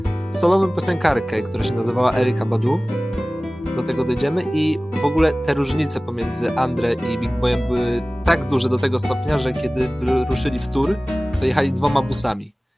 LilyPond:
<<
  \new Staff \with { instrumentName = "Nylon-string guitar" } { \time 4/4 \key g \major \tempo 4 = 117 r8 d''8 c''8 bes'8 b'8 a'8 g'8 fis'8 | g'8 a'8 bes'8 b'8 c''8 e'8 r8 b'8 | a'8 g'4 b'4. a'4 | r8 d''8 c''8 b'4 e''4. |
d''4 r8 fis''8 e''8 d''4 fis''8~ | fis''4 dis''4 r2 | }
  \new Staff \with { instrumentName = "Nylon-string guitar" } { \time 4/4 \key g \major << { <b fis' a'>4. <b fis' a'>4. <eis b d'>4 | <g c' d'>4. <g c' d'>4. <g c' d'>4 | <b fis' a'>4 r8 <b fis' a'>4. <b fis' a'>4 | <g d' fis'>4. <g d' fis'>4. <g d' fis'>4 |
<b fis' a'>4. <b fis' a'>4. <b fis' a'>4 | <fis a dis'>4. <fis a dis'>4. <aes c' d'>8 r8 | } \\ { g2 d4 r4 | a,2 e2 | g2 d2 | e2 b,2 |
g2 d2 | b,2 fis,4 r4 | } >> }
  \new Staff \with { instrumentName = "Upright bass" } { \clef bass \time 4/4 \key g \major g,2 fis,4 gis,4 | a,2 e,4 e,4 | g,2 d,4 fis,4 | e,2 b,,4 b,,4 |
g,2 d,4 d,4 | b,,2 fis,4 bes,,4 | }
  \new DrumStaff \with { instrumentName = "Drums" } \drummode { \time 4/4 r4 r4 r4 r4 | r4 r4 r4 r4 | r4 r4 r4 r4 | r4 r4 r4 r4 |
<bd sn>8 sn8 <ss sn>8 <bd sn>8 <bd ss sn>8 sn8 sn8 <bd sn>8 | <bd ss sn>8 sn8 sn8 <bd ss sn>8 <bd sn>8 sn8 <ss sn>8 <bd sn>8 | }
>>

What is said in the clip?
solową piosenkarkę, która się nazywała Erika Badu. Do tego dojdziemy i w ogóle te różnice pomiędzy Andre i Big Boyem były tak duże do tego stopnia, że kiedy wyruszyli w tour, to jechali dwoma busami.